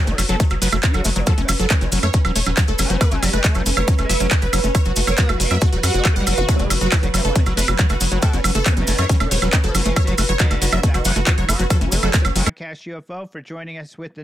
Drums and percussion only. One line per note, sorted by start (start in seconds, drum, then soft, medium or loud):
0.07 closed hi-hat soft
0.07 cabasa soft
0.18 open hi-hat medium
0.18 cabasa medium
0.18 high woodblock soft
0.29 closed hi-hat soft
0.29 cabasa soft
0.40 kick loud
0.40 closed hi-hat loud
0.40 cabasa medium
0.50 closed hi-hat soft
0.50 cabasa soft
0.50 high woodblock soft
0.62 open hi-hat loud
0.62 cabasa loud
0.72 closed hi-hat soft
0.72 cabasa soft
0.72 high woodblock medium
0.83 kick loud
0.83 clap loud
0.83 closed hi-hat loud
0.83 cabasa medium
0.94 closed hi-hat soft
0.94 cabasa soft
0.94 high woodblock soft
1.04 open hi-hat medium
1.04 cabasa medium
1.16 closed hi-hat soft
1.16 cabasa soft
1.26 kick loud
1.26 closed hi-hat medium
1.26 cabasa medium
1.26 high woodblock soft
1.38 closed hi-hat soft
1.38 cabasa soft
1.49 open hi-hat loud
1.49 cabasa loud
1.49 high woodblock medium
1.59 closed hi-hat soft
1.59 cabasa soft
1.70 kick loud
1.70 clap loud
1.70 closed hi-hat medium
1.70 cabasa medium
1.70 high woodblock soft
1.81 closed hi-hat soft
1.81 cabasa soft
1.92 open hi-hat medium
1.92 cabasa medium
2.03 closed hi-hat soft
2.03 cabasa soft
2.03 high woodblock soft
2.13 kick loud
2.13 closed hi-hat loud
2.13 cabasa medium
2.25 closed hi-hat soft
2.25 cabasa soft
2.25 high woodblock medium
2.36 open hi-hat loud
2.36 cabasa loud
2.46 closed hi-hat soft
2.46 cabasa soft
2.46 high woodblock soft
2.57 kick loud
2.57 clap loud
2.57 closed hi-hat medium
2.57 cabasa medium
2.68 closed hi-hat soft
2.68 cabasa soft
2.79 open hi-hat loud
2.79 cabasa loud
2.79 high woodblock soft
2.90 closed hi-hat soft
2.90 cabasa soft
3.01 kick loud
3.01 closed hi-hat medium
3.01 cabasa medium
3.01 high woodblock medium
3.11 closed hi-hat soft
3.11 cabasa soft
3.23 open hi-hat loud
3.23 cabasa medium
3.23 high woodblock soft
3.33 closed hi-hat soft
3.33 cabasa soft
3.44 kick loud
3.44 clap loud
3.44 closed hi-hat medium
3.44 cabasa medium
3.55 closed hi-hat soft
3.55 cabasa soft
3.55 high woodblock soft
3.66 open hi-hat loud
3.66 cabasa medium
3.77 closed hi-hat soft
3.77 cabasa soft
3.77 high woodblock medium
3.88 kick loud
3.88 closed hi-hat medium
3.88 cabasa medium
3.98 closed hi-hat soft
3.98 cabasa soft
3.98 high woodblock soft
4.09 open hi-hat loud
4.09 cabasa loud
4.20 closed hi-hat soft
4.20 cabasa soft
4.31 kick loud
4.31 clap loud
4.31 closed hi-hat medium
4.31 cabasa medium
4.31 high woodblock soft
4.42 closed hi-hat soft
4.42 cabasa soft
4.53 open hi-hat loud
4.53 cabasa loud
4.53 high woodblock medium
4.64 closed hi-hat soft
4.64 cabasa soft
4.75 kick loud
4.75 closed hi-hat medium
4.75 cabasa medium
4.75 high woodblock soft
4.85 closed hi-hat soft
4.85 cabasa soft
4.96 open hi-hat loud
4.96 cabasa loud
5.07 closed hi-hat soft
5.07 cabasa soft
5.07 high woodblock soft
5.17 kick loud
5.17 clap loud
5.17 closed hi-hat medium
5.17 cabasa medium
5.29 closed hi-hat soft
5.29 cabasa soft
5.29 high woodblock medium
5.40 open hi-hat loud
5.40 cabasa loud
5.51 closed hi-hat soft
5.51 cabasa soft
5.51 high woodblock soft
5.61 kick loud
5.61 closed hi-hat medium
5.61 cabasa medium
5.73 closed hi-hat soft
5.73 cabasa soft
5.83 open hi-hat loud
5.83 cabasa loud
5.83 high woodblock soft
5.94 closed hi-hat soft
5.94 cabasa soft
6.05 kick loud
6.05 clap loud
6.05 closed hi-hat medium
6.05 cabasa soft
6.05 high woodblock medium
6.16 closed hi-hat soft
6.16 cabasa soft
6.27 open hi-hat loud
6.27 cabasa loud
6.27 high woodblock soft
6.38 closed hi-hat soft
6.38 cabasa soft
6.49 kick loud
6.49 closed hi-hat medium
6.49 cabasa soft
6.59 closed hi-hat soft
6.59 cabasa soft
6.70 open hi-hat loud
6.70 cabasa loud
6.70 high woodblock soft
6.81 closed hi-hat soft
6.81 cabasa soft
6.92 kick loud
6.92 clap loud
6.92 closed hi-hat medium
6.92 cabasa medium
6.92 high woodblock medium
7.03 closed hi-hat soft
7.03 cabasa soft
7.14 open hi-hat medium
7.14 cabasa medium
7.14 high woodblock soft
7.25 closed hi-hat soft
7.25 cabasa soft
7.36 kick loud
7.36 closed hi-hat medium
7.36 cabasa medium
7.46 closed hi-hat soft
7.46 cabasa soft
7.46 high woodblock soft
7.57 open hi-hat loud
7.57 cabasa loud
7.68 closed hi-hat soft
7.68 cabasa soft
7.68 high woodblock medium
7.79 kick loud
7.79 clap loud
7.79 closed hi-hat medium
7.79 cabasa soft
7.89 closed hi-hat soft
7.89 cabasa soft
7.89 high woodblock soft
8.01 open hi-hat medium
8.01 cabasa loud
8.12 closed hi-hat soft
8.12 cabasa soft
8.22 kick loud
8.22 closed hi-hat medium
8.22 cabasa soft
8.22 high woodblock soft
8.33 closed hi-hat soft
8.33 cabasa soft
8.44 open hi-hat loud
8.44 cabasa medium
8.44 high woodblock medium
8.55 closed hi-hat soft
8.55 cabasa soft
8.66 kick loud
8.66 clap loud
8.66 closed hi-hat medium
8.66 cabasa medium
8.66 high woodblock soft
8.77 closed hi-hat soft
8.77 cabasa soft
8.87 open hi-hat medium
8.87 cabasa loud
8.98 closed hi-hat soft
8.98 cabasa soft
8.98 high woodblock soft
9.09 kick loud
9.09 closed hi-hat loud
9.09 cabasa medium
9.20 closed hi-hat soft
9.20 cabasa soft
9.20 high woodblock medium
9.31 open hi-hat loud
9.31 cabasa medium
9.42 closed hi-hat soft
9.42 cabasa soft
9.42 high woodblock soft
9.53 kick loud
9.53 clap loud
9.53 closed hi-hat medium
9.53 cabasa medium
9.64 closed hi-hat soft
9.64 cabasa soft
9.75 open hi-hat medium
9.75 cabasa medium
9.75 high woodblock soft
9.85 closed hi-hat soft
9.85 cabasa soft
9.96 kick loud
9.96 closed hi-hat loud
9.96 cabasa medium
9.96 high woodblock medium
10.07 closed hi-hat soft
10.07 cabasa soft
10.18 open hi-hat loud
10.18 cabasa medium
10.18 high woodblock soft
10.29 closed hi-hat soft
10.29 cabasa soft
10.39 kick loud
10.39 clap loud
10.39 closed hi-hat medium
10.39 cabasa medium
10.51 closed hi-hat soft
10.51 cabasa soft
10.51 high woodblock soft
10.62 open hi-hat medium
10.62 cabasa medium
10.72 closed hi-hat soft
10.72 cabasa soft
10.72 high woodblock medium
10.83 kick loud
10.83 closed hi-hat loud
10.83 cabasa medium
10.94 closed hi-hat soft
10.94 cabasa soft
10.94 high woodblock soft
11.05 open hi-hat loud
11.05 cabasa medium
11.16 closed hi-hat soft
11.16 cabasa soft
11.27 kick loud
11.27 clap loud
11.27 closed hi-hat medium
11.27 cabasa soft
11.27 high woodblock soft
11.38 closed hi-hat soft
11.38 cabasa soft
11.49 open hi-hat medium
11.49 cabasa medium
11.49 high woodblock medium
11.59 closed hi-hat soft
11.59 cabasa soft
11.70 kick loud
11.70 closed hi-hat loud
11.70 cabasa medium
11.70 high woodblock soft
11.81 closed hi-hat soft
11.81 cabasa soft
11.92 open hi-hat loud
11.92 cabasa medium
12.03 closed hi-hat soft
12.03 cabasa soft
12.03 high woodblock soft
12.13 kick loud
12.13 clap loud
12.13 closed hi-hat loud
12.13 cabasa medium
12.25 closed hi-hat soft
12.25 cabasa soft
12.25 high woodblock medium
12.36 open hi-hat medium
12.36 cabasa medium
12.46 closed hi-hat soft
12.46 high woodblock soft